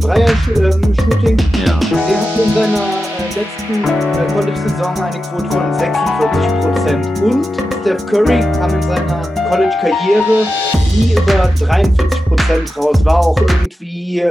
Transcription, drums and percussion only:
0.01 shaker medium
0.16 cross-stick medium
0.16 mid tom loud
0.16 high conga medium
0.16 shaker medium
0.28 kick medium
0.28 clap loud
0.28 low conga medium
0.28 shaker medium
0.43 shaker soft
0.56 high conga medium
0.56 low conga medium
0.56 shaker medium
0.71 shaker medium
0.83 kick loud
0.83 shaker medium
0.99 cross-stick medium
0.99 high conga medium
0.99 shaker medium
1.10 cross-stick loud
1.10 high conga medium
1.10 shaker loud
1.26 kick medium
1.26 shaker medium
1.39 kick loud
1.39 snare medium
1.39 shaker medium
1.54 snare medium
1.54 shaker medium
1.66 snare medium
1.66 high conga medium
1.66 shaker medium
1.81 snare loud
1.81 shaker medium
1.94 low conga medium
1.94 shaker medium
2.09 high conga medium
2.09 shaker soft
2.22 shaker medium
2.36 high conga medium
2.36 shaker medium
2.48 low conga medium
2.48 shaker medium
2.63 shaker soft
2.76 high conga medium
2.76 shaker medium
2.92 shaker medium
3.04 shaker medium
3.19 high conga medium
3.19 shaker medium
3.31 high conga medium
3.31 shaker medium
3.59 high conga medium
3.59 shaker medium
3.74 shaker soft
3.86 high conga medium
3.86 shaker medium
4.01 shaker medium
4.13 low conga medium
4.13 shaker medium
4.29 high conga medium
4.29 shaker soft
4.42 shaker medium
4.56 high conga medium
4.56 shaker soft
4.68 low conga medium
4.68 shaker medium
4.83 shaker soft
4.96 high conga medium
4.96 shaker medium
5.12 shaker medium
5.23 shaker medium
5.39 high conga medium
5.39 shaker medium
5.51 high conga medium
5.51 shaker medium
5.79 high conga medium
5.79 shaker medium
5.94 shaker soft
6.06 high conga medium
6.06 shaker medium
6.21 shaker soft
6.33 low conga medium
6.33 shaker medium
6.49 high conga medium
6.49 shaker soft
6.62 shaker medium
6.76 cross-stick medium
6.76 high conga medium
6.76 shaker medium
6.88 low conga medium
6.88 shaker medium
7.03 shaker soft
7.16 high conga medium
7.16 shaker medium
7.32 shaker medium
7.43 shaker medium
7.58 cross-stick medium
7.58 high conga medium
7.58 shaker medium
7.71 cross-stick medium
7.71 high conga medium
7.71 shaker medium
7.99 high conga medium
7.99 shaker medium
8.14 shaker soft
8.26 high conga medium
8.26 shaker medium
8.41 shaker medium
8.54 low conga medium
8.54 shaker medium
8.69 high conga medium
8.69 shaker soft
8.82 shaker medium
8.96 cross-stick medium
8.96 high conga medium
8.96 shaker medium
9.09 low conga medium
9.09 shaker medium
9.24 shaker soft
9.36 high conga medium
9.36 shaker medium
9.52 shaker medium
10.74 kick loud
10.74 crash loud
10.74 shaker medium
10.89 shaker medium
11.02 shaker medium
11.17 cross-stick loud
11.17 shaker medium
11.29 kick medium
11.29 clap loud
11.29 shaker medium
11.44 shaker soft
11.56 shaker medium
11.72 shaker medium
11.84 kick loud
11.84 shaker medium
11.99 cross-stick medium
11.99 shaker medium
12.12 cross-stick loud
12.12 shaker medium
12.39 kick loud
12.39 clap loud
12.39 shaker medium
12.54 shaker medium
12.67 shaker medium
12.82 shaker medium
12.94 kick loud
12.94 shaker medium
13.09 shaker medium
13.22 shaker medium
13.37 cross-stick loud
13.37 shaker medium
13.49 kick medium
13.49 clap loud
13.49 shaker medium

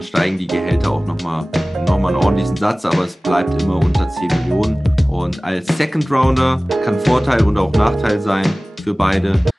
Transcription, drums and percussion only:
0.03 shaker soft
0.15 snare loud
0.15 closed hi-hat medium
0.15 high conga soft
0.15 shaker medium
0.37 shaker soft
0.49 closed hi-hat medium
0.49 low conga medium
0.49 shaker soft
0.71 kick medium
0.71 shaker soft
0.84 closed hi-hat medium
0.84 shaker medium
1.06 shaker soft
1.19 closed hi-hat medium
1.19 shaker soft
1.41 high conga medium
1.41 shaker soft
1.53 snare loud
1.53 closed hi-hat medium
1.53 shaker medium
1.74 shaker soft
1.87 kick medium
1.87 closed hi-hat medium
1.87 low conga medium
1.87 shaker soft
2.08 high conga medium
2.08 shaker soft
2.22 kick loud
2.22 closed hi-hat medium
2.22 shaker medium
2.44 shaker soft
2.56 closed hi-hat medium
2.56 high conga soft
2.56 shaker soft
2.78 shaker soft
2.91 snare loud
2.91 closed hi-hat loud
2.91 high conga soft
2.91 shaker medium
3.12 shaker soft
3.25 closed hi-hat medium
3.25 low conga medium
3.25 shaker soft
3.47 shaker medium
3.59 closed hi-hat medium
3.59 shaker medium
3.81 kick medium
3.81 snare soft
3.81 shaker soft
3.95 kick medium
3.95 closed hi-hat medium
3.95 shaker soft
4.17 high conga medium
4.17 shaker soft
4.29 snare loud
4.29 closed hi-hat medium
4.29 shaker medium
4.50 shaker soft
4.63 closed hi-hat medium
4.63 low conga medium
4.63 shaker soft
4.85 kick loud
4.85 high conga medium
4.85 shaker soft
4.98 kick loud
4.98 closed hi-hat medium
4.98 shaker medium
5.20 shaker soft
5.33 closed hi-hat medium
5.33 high conga soft
5.33 shaker soft
5.55 shaker soft
5.67 snare loud
5.67 closed hi-hat medium
5.67 high conga soft
5.67 shaker medium
5.88 shaker soft
6.01 closed hi-hat medium
6.01 low conga medium
6.01 shaker soft
6.23 kick medium
6.23 shaker medium
6.36 closed hi-hat medium
6.36 shaker medium
6.58 shaker soft
6.71 closed hi-hat medium
6.71 shaker soft
6.93 high conga medium
6.93 shaker soft
7.05 snare loud
7.05 closed hi-hat loud
7.05 shaker medium
7.26 shaker soft
7.38 kick loud
7.38 closed hi-hat medium
7.38 low conga medium
7.38 shaker soft
7.60 high conga medium
7.60 shaker soft
7.74 kick loud
7.74 closed hi-hat medium
7.74 shaker medium
7.96 shaker soft
8.09 closed hi-hat medium
8.09 high conga soft
8.09 shaker soft
8.30 shaker soft
8.42 snare loud
8.42 closed hi-hat medium
8.42 high conga soft
8.42 shaker medium
8.64 shaker soft
8.78 closed hi-hat medium
8.78 low conga medium
8.78 shaker soft
9.00 shaker soft
9.12 closed hi-hat medium
9.12 shaker medium
9.34 kick medium
9.34 snare soft
9.34 shaker soft
9.47 kick medium
9.47 closed hi-hat medium
9.47 shaker soft

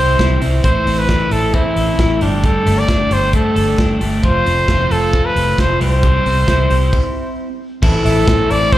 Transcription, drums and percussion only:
0.19 kick loud
0.19 snare loud
0.19 closed hi-hat medium
0.42 open hi-hat medium
0.64 kick loud
0.64 closed hi-hat medium
0.87 open hi-hat medium
1.09 kick loud
1.09 snare medium
1.31 open hi-hat medium
1.54 kick medium
1.54 closed hi-hat medium
1.76 open hi-hat medium
1.99 kick loud
1.99 snare loud
1.99 closed hi-hat medium
2.21 open hi-hat medium
2.44 kick loud
2.44 closed hi-hat medium
2.67 open hi-hat medium
2.88 kick loud
2.88 snare loud
2.88 closed hi-hat medium
3.11 open hi-hat medium
3.33 kick medium
3.33 closed hi-hat medium
3.56 open hi-hat medium
3.78 kick loud
3.78 snare loud
4.01 open hi-hat medium
4.24 kick loud
4.24 closed hi-hat medium
4.46 open hi-hat medium
4.68 kick loud
4.68 snare loud
4.68 closed hi-hat medium
4.91 open hi-hat medium
5.13 kick loud
5.13 closed hi-hat medium
5.36 open hi-hat medium
5.58 kick loud
5.58 snare loud
5.58 closed hi-hat medium
5.81 open hi-hat medium
6.03 kick loud
6.03 closed hi-hat medium
6.26 open hi-hat medium
6.48 kick loud
6.48 snare loud
6.48 closed hi-hat medium
6.70 open hi-hat medium
6.93 kick loud
6.93 crash medium
7.83 kick loud
7.83 crash medium
8.06 open hi-hat medium
8.28 kick loud
8.28 snare loud
8.28 closed hi-hat medium
8.51 open hi-hat medium
8.72 kick loud
8.72 closed hi-hat medium

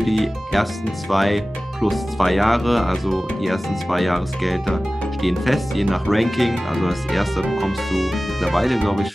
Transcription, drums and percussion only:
0.00 high conga medium
0.00 high timbale medium
0.18 high bongo medium
0.18 high conga soft
0.18 high timbale loud
0.18 claves medium
0.35 high bongo soft
0.35 high conga soft
0.52 high bongo medium
0.52 low bongo medium
0.52 high conga medium
0.52 high timbale medium
0.52 low timbale medium
0.52 claves medium
0.69 high bongo soft
0.69 high conga medium
0.69 high timbale medium
0.87 high bongo medium
0.87 high conga soft
0.87 high timbale medium
1.04 high conga soft
1.04 high timbale medium
1.04 claves medium
1.21 high bongo medium
1.21 high conga medium
1.21 low timbale medium
1.38 high bongo soft
1.38 high conga soft
1.38 high timbale medium
1.55 high bongo medium
1.55 high conga soft
1.55 high timbale medium
1.55 claves medium
1.74 high bongo soft
1.74 high conga soft
1.90 high bongo medium
1.90 low bongo medium
1.90 high conga medium
1.90 high timbale medium
1.90 low timbale medium
2.08 high bongo soft
2.08 high conga medium
2.25 high bongo medium
2.25 high conga soft
2.25 high timbale medium
2.25 claves medium
2.42 high bongo soft
2.42 high conga soft
2.42 high timbale medium
2.60 high bongo medium
2.60 high conga medium
2.60 low timbale medium
2.77 high conga medium
2.77 high timbale medium
2.94 high bongo medium
2.94 high conga soft
2.94 high timbale medium
2.94 claves medium
3.11 high bongo soft
3.11 high conga soft
3.29 high bongo medium
3.29 low bongo medium
3.29 high conga medium
3.29 high timbale medium
3.29 low timbale medium
3.29 claves medium
3.47 high bongo soft
3.47 high conga medium
3.47 high timbale medium
3.64 high bongo medium
3.64 high conga soft
3.64 high timbale medium
3.81 high conga soft
3.81 high timbale medium
3.81 claves medium
3.98 high bongo medium
3.98 high conga medium
3.98 low timbale medium
4.16 high bongo soft
4.16 high conga soft
4.16 high timbale medium
4.33 high bongo medium
4.33 high conga soft
4.33 high timbale medium
4.33 claves medium
4.50 high bongo soft
4.50 high conga soft
4.67 high bongo medium
4.67 low bongo medium
4.67 high conga medium
4.67 high timbale medium
4.67 low timbale medium
4.85 high bongo soft
5.01 high bongo medium
5.01 high conga soft
5.01 high timbale medium
5.01 claves medium
5.19 high bongo soft
5.19 high conga soft
5.19 high timbale medium
5.36 high bongo medium
5.36 high conga medium
5.36 high timbale medium
5.54 high conga medium
5.54 low timbale medium
5.70 high bongo medium
5.70 high conga soft
5.70 low timbale loud
5.70 claves medium
5.88 high bongo medium
5.88 high conga soft
5.88 low timbale loud
6.05 low bongo medium
6.05 high conga medium
6.05 low timbale medium
6.05 claves medium
6.22 low bongo medium
6.22 high conga medium
6.22 low timbale medium
6.39 cowbell loud
6.39 high conga soft
6.39 low agogo medium
6.57 high conga soft
6.57 low agogo loud
6.57 claves medium
6.74 cowbell medium
6.74 high conga medium
6.74 low timbale medium
6.74 low agogo medium
6.91 cowbell medium
6.91 high conga soft
7.09 cowbell loud
7.09 high conga soft
7.09 low conga medium
7.09 low agogo loud
7.09 claves medium
7.26 high conga soft
7.26 low conga medium
7.43 cowbell medium
7.43 high conga medium
7.43 low timbale medium
7.43 low agogo medium
7.60 cowbell medium
7.60 low agogo medium
7.78 cowbell loud
7.78 low agogo loud
7.78 claves medium
7.95 high conga soft
8.12 cowbell medium
8.12 high conga medium
8.12 low timbale medium
8.12 low agogo medium
8.30 cowbell medium
8.46 cowbell loud
8.46 high conga soft
8.46 low agogo loud
8.46 claves medium
8.63 high conga soft
8.81 cowbell medium
8.81 high conga medium
8.81 low timbale medium
8.81 low agogo loud
8.81 claves medium
8.98 cowbell medium
8.98 high conga medium

